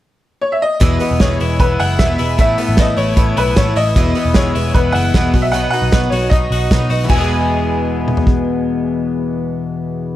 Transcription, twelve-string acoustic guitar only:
0.80 E2 B2 E3 G#3 B3 E4
0.99 E3 G#3 B3 E4
1.20 E2 B2 E3 G#3 B3 E4
1.40 E3 G#3 B3 E4
1.59 E3 G#3 B3 E4
2.00 E2 B2 E3 G#3 B3 E4
2.18 E3 G#3 B3 E4
2.38 A2 E3 A3 B3 E4
2.58 A3 B3 E4
2.77 A2 E3 A3 B3 E4
2.97 A3 B3 E4
3.16 E3 A3 B3 E4
3.56 A2 E3 A3 B3 E4
3.77 A3 B3 E4
3.96 E2 B2 E3 G#3 B3 E4
4.15 E3 G#3 B3 E4
4.35 E2 B2 E3 G#3 B3 E4
4.55 E3 G#3 B3 E4
4.74 E3 G#3 B3 E4
5.14 E2 B2 E3 G#3 B3 E4
5.34 B3 D#4 F#4
5.53 B2 F#3 B3 D#4 F#4
5.73 B3 D#4 F#4
5.91 B2 F#3 B3 D#4 F#4
6.12 B3 D#4 F#4
6.31 F#3 B3 D#4 F#4
6.71 B2 F#3 B3 D#4 F#4
6.89 B3 D#4 F#4
7.04 E2
7.09 B2
7.13 E3
7.17 G#3 B3
7.24 G#4

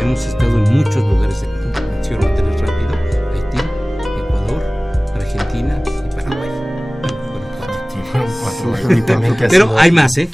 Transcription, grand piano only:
Already playing: G#3 D#4 G4 A#4 C5
2.16 G3 F4
2.21 G#3 D5
2.26 D#5
6.26 C3 C4
6.31 D#4 A#4
6.35 C#5
6.42 D5

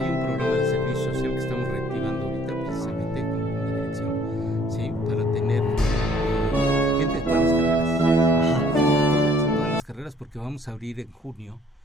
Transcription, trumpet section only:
Already playing: E5
0.38 C5
0.94 C5
1.13 C5
1.89 G4
2.48 B4
2.68 A4
5.77 A4
6.53 C#5
7.08 C#5
7.27 E5
7.99 E5
8.55 C#5
8.75 D5
9.48 A4

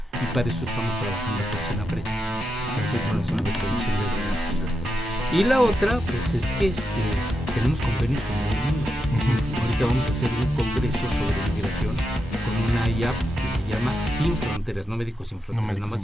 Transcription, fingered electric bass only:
5.73 E1
5.91 E1
6.09 F1
6.26 E1
6.43 C2
6.61 E1
6.78 G#1
7.12 E1
7.30 E1
7.48 F1
7.65 E1
7.83 C2
8.00 E1
8.17 G#1
8.51 D2
8.69 D2
8.86 D2
9.03 D2
9.22 A2
9.39 D2
9.57 F2
9.73 D2
9.90 D2
10.08 D2
10.26 D2
10.42 D2
10.60 A2
10.77 D2
10.95 F2
11.12 D2
11.30 E1
11.47 E1
11.64 F1
11.82 E1
11.98 C2
12.16 E1
12.33 G#1
12.68 E1
12.85 E1
13.02 F1
13.20 E1
13.38 C2
13.55 E1
13.73 G#1
14.07 D2
14.25 D2
14.43 D2

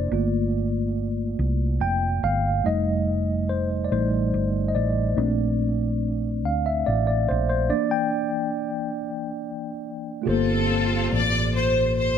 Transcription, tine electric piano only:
Already playing: A#3 D4 E4 C5 D5
0.12 A3 A#3 F4
1.81 G5
2.24 F5
2.64 G3 A3 D#4 D#5
3.49 C5
3.85 D5
3.91 G3 A3 D#4 C5
4.68 D#5
4.75 D5
5.17 A3 C4 D4
6.45 F5
6.66 E5
6.86 D5
7.07 D5
7.29 C5
7.49 C5
7.69 E3 A#3 D4 D5
7.91 G5
10.22 G2 A3 F4 G4
10.27 A#3 A4 C5

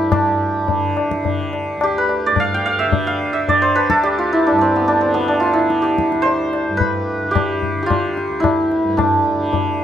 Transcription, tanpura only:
Already playing: D2 G2 D3
0.12 G2
0.67 D3
1.22 D3
1.77 D2
2.31 G2
2.86 D3
3.42 D3
3.96 D2
4.51 G2
5.05 D3
5.58 D3
6.14 D2
6.69 G2
7.23 D3
7.76 D3
8.29 D2
8.83 G2
9.36 D3

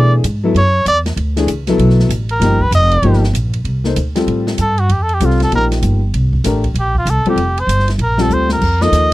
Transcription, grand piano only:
Already playing: E3 A3 D4 G#4
0.44 F#3 B3 E4 A4
1.36 E3 A3 D4 G#4
1.68 F#3 B3 E4 A4
2.40 F3 A#3 D#4 G4
3.04 F3 A#3 D#4 G4
3.85 A#3 D#4 A4 C5
4.15 G3 C4 F4 A4
5.21 G3 C4 F4 A4
5.52 F3 A#3 D#4 G4
6.45 A3 D4 G4 A#4
7.26 G3 C4 F4 A4
8.19 G3 C4 F4 A4
8.81 F3 A#3 D#4 A4

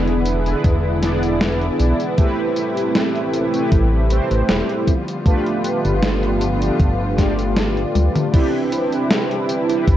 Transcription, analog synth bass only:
Already playing: E1
0.65 E1
1.80 B1
3.72 A1
4.31 A1
4.49 E1
5.85 G1
6.80 G1
7.95 D2
9.88 C2

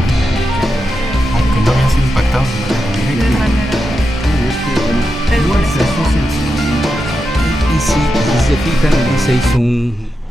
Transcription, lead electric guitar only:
0.36 G4
0.49 A#4
0.64 D5
0.77 G5
0.91 C5
4.50 G4
4.63 C5
4.77 D5
4.90 G5
5.05 D5
6.58 F5
6.71 D5
6.85 C5
6.98 F5
7.10 D5
7.25 C5
7.38 F5
7.52 D5
7.66 C5
7.90 A4
8.92 G5
9.06 C5
9.19 G5
9.33 G5
9.44 C5

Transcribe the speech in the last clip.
O sea, realmente Aunque no habían sido impactados de manera de directa. manera directa. No, y es que, bueno, Pero igual se asocian con algunos otros factores. Y, si, y si personalidad. se fijan, Lisa hizo un,